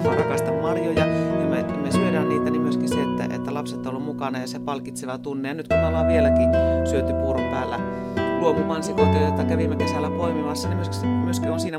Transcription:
0.05 A#2 A#4
0.12 G4
0.19 A#4
0.33 E3
0.66 E4
0.97 E3 D#5
1.30 F#3
1.61 E3
1.69 C#5
1.90 B2 F#3 D#4
1.94 C#5
2.91 B4
5.70 E2 E5
6.13 G3
6.53 E4 C5
6.97 G3
7.37 B2 B4
7.78 G3
8.17 E4 G4
8.57 G3
8.98 F#2 A4
9.39 B3
9.80 D#4 B4
10.22 B3
10.64 G2
11.03 B3
11.42 E4

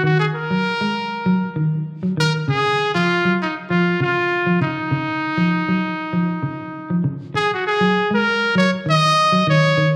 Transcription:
0.04 D#3 F#4
0.19 G#4
0.35 A#4
0.51 F#3
0.81 G#3
1.26 F#3
1.56 D#3
2.03 F#3
2.17 D#3 A#4
2.48 C#3 G#4
2.94 F3 F4
3.25 F#3
3.42 D#4
3.70 F3 F4
4.00 C#3 F4
4.46 F3
4.61 C#3 D#4
4.91 C#3
5.37 F3
5.69 F#3
6.13 F3
6.43 C#3
6.90 F3
7.04 C#3
7.34 G#4, muted clean electric guitar stroke
7.54 F#4
7.67 G#4
7.81 F#3
8.11 G#3 A#4
8.55 F#3 C#5
8.86 D#3
8.90 D#5
9.32 F#3
9.47 D#3 C#5
9.77 D#3

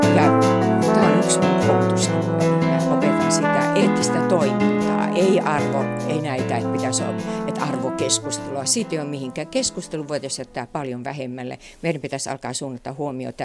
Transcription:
Already playing: D4 G#4
0.02 A2 F#3 C4 E4, shaker
0.21 C4 E4, shaker
0.36 A4
0.42 F#3 C4 E4, shaker
0.61 A3 F#4, shaker
0.82 E3 A3, shaker
1.01 F#3 C4 E4 D5, shaker
1.22 F#3, shaker
1.42 F#3 C4 E4, shaker
1.60 A2 B4, shaker
1.65 F#3
1.81 shaker
2.00 F#3 C4 E4, shaker
2.06 E3
2.22 E3, shaker
2.40 E3 E5, shaker
2.61 F#3 C4 E4, shaker
2.80 shaker
2.84 C4
3.00 G#3 D4 E4, shaker
3.20 E3, shaker
3.41 D4, shaker
3.61 shaker
3.81 G#3 B3 D4 F4, shaker
4.00 B2, shaker
4.05 B3
4.22 shaker
4.40 G#3 D4 F4, shaker
4.60 G#3 D4 F4, shaker
4.80 E3 G#3, shaker
5.01 shaker
5.19 G#3 D4 F4, shaker
5.23 B3
5.40 G#3, shaker
5.58 B2 G#3 D4 F4, shaker
5.80 D5, shaker
6.00 B3, shaker
6.19 shaker
6.38 A2 F#3 C4 E4, shaker
6.59 C4, shaker
6.78 shaker
6.98 F#3 C4 E4, shaker
7.03 A3
7.18 E3, shaker
7.24 A3
7.39 shaker
7.58 F#3 C4 E4, shaker
7.63 C4
7.79 shaker
7.84 E4
7.98 A2, shaker
8.20 D4, shaker
8.38 F#3 C4 E4, shaker
8.59 C4, shaker
8.78 E3 F#3 C4 E4, shaker
8.99 shaker
9.19 C4, shaker
9.38 E4, shaker
9.56 E3 G#3 D4 F4, shaker
9.77 D4, shaker
9.97 shaker
10.16 G#3 D4 F4, shaker
10.22 B3
10.37 B2, shaker
10.57 shaker
10.77 G#3 D4 F4, shaker
10.82 B3
10.98 G#3, shaker
11.16 E3 G#3, shaker
11.36 shaker
11.56 G#3 D4 F4, shaker
11.78 shaker
11.97 B2 G#3 D4 F4, shaker
12.19 shaker
12.38 shaker
12.58 shaker

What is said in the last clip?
ja tämä on yksi mun koulutusalueeni. Mä opetan sitä eettistä toimintaa, ei arvo, ei näitä, että pitäisi olla, että arvokeskustelua. Siitä ei ole mihinkään. Keskustelu voitaisiin jättää paljon vähemmälle. Meidän pitäisi alkaa suunnata huomiota,